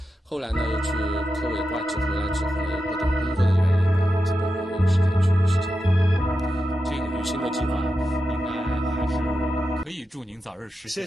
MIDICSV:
0, 0, Header, 1, 4, 480
1, 0, Start_track
1, 0, Key_signature, 4, "minor"
1, 0, Tempo, 705053
1, 379, Time_signature, 4, 2, 24, 8
1, 6694, End_track
2, 0, Start_track
2, 0, Title_t, "Tonewheel organ"
2, 0, Program_c, 0, 16
2, 362, Note_on_c, 0, 63, 65
2, 373, Note_on_c, 0, 64, 60
2, 383, Note_on_c, 0, 71, 71
2, 2266, Note_off_c, 0, 63, 0
2, 2271, Note_off_c, 0, 64, 0
2, 2276, Note_off_c, 0, 71, 0
2, 2291, Note_on_c, 0, 57, 65
2, 2303, Note_on_c, 0, 64, 60
2, 2311, Note_on_c, 0, 68, 70
2, 3744, Note_on_c, 0, 76, 66
2, 3967, Note_off_c, 0, 76, 0
2, 3974, Note_on_c, 0, 80, 64
2, 4190, Note_off_c, 0, 57, 0
2, 4196, Note_off_c, 0, 64, 0
2, 4200, Note_off_c, 0, 68, 0
2, 4201, Note_off_c, 0, 80, 0
2, 4207, Note_on_c, 0, 59, 70
2, 4218, Note_on_c, 0, 63, 63
2, 4225, Note_on_c, 0, 64, 70
2, 6694, Note_off_c, 0, 59, 0
2, 6694, Note_off_c, 0, 63, 0
2, 6694, Note_off_c, 0, 64, 0
2, 6694, End_track
3, 0, Start_track
3, 0, Title_t, "Fingered electric bass"
3, 0, Program_c, 1, 33
3, 377, Note_on_c, 1, 37, 82
3, 1144, Note_off_c, 1, 37, 0
3, 1341, Note_on_c, 1, 37, 79
3, 1532, Note_off_c, 1, 37, 0
3, 1575, Note_on_c, 1, 37, 81
3, 1866, Note_off_c, 1, 37, 0
3, 2060, Note_on_c, 1, 37, 77
3, 2252, Note_off_c, 1, 37, 0
3, 2299, Note_on_c, 1, 42, 89
3, 3066, Note_off_c, 1, 42, 0
3, 3256, Note_on_c, 1, 42, 84
3, 3450, Note_off_c, 1, 42, 0
3, 3497, Note_on_c, 1, 42, 82
3, 3787, Note_off_c, 1, 42, 0
3, 3979, Note_on_c, 1, 42, 74
3, 4171, Note_off_c, 1, 42, 0
3, 4217, Note_on_c, 1, 37, 88
3, 4984, Note_off_c, 1, 37, 0
3, 5177, Note_on_c, 1, 37, 80
3, 5370, Note_off_c, 1, 37, 0
3, 5415, Note_on_c, 1, 37, 79
3, 5706, Note_off_c, 1, 37, 0
3, 5897, Note_on_c, 1, 37, 79
3, 6090, Note_off_c, 1, 37, 0
3, 6137, Note_on_c, 1, 37, 88
3, 6694, Note_off_c, 1, 37, 0
3, 6694, End_track
4, 0, Start_track
4, 0, Title_t, "Muted fingered electric bass strokes"
4, 1942, Note_on_c, 9, 29, 33
4, 2010, Note_off_c, 9, 29, 0
4, 3861, Note_on_c, 9, 29, 35
4, 3929, Note_off_c, 9, 29, 0
4, 5781, Note_on_c, 9, 29, 32
4, 5850, Note_off_c, 9, 29, 0
4, 6694, End_track
0, 0, End_of_file